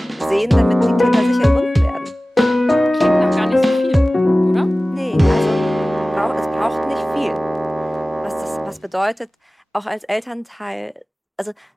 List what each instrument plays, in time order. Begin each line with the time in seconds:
Already playing: grand piano D#3 B3 C#4
0.10 snare
0.20 bassoon D#2, shaker
0.50 bassoon G#2, grand piano F#3 B3 C#4 A#4, kick, closed hi-hat
0.81 grand piano A#3 A#4, shaker
1.00 grand piano B3 B4
1.13 snare, closed hi-hat
1.43 grand piano C#4 C#5, kick, closed hi-hat, shaker
1.75 kick, closed hi-hat
2.06 shaker
2.37 grand piano B3 B4, snare, closed hi-hat
2.69 bassoon B2, grand piano D#4 D#5, shaker
3.00 bassoon D#2, grand piano F#3 C#4 D#4 F4 D#5, closed hi-hat
3.32 shaker
3.52 grand piano C4 C5
3.63 snare, closed hi-hat
3.94 grand piano C#4 C#5, kick, shaker
4.14 grand piano F#3 F#4
4.25 grand piano F#3 C4 E4
5.13 grand piano D#3 G#3
5.19 bassoon D#2, grand piano C#4 F#4, kick, crash
5.26 grand piano A#4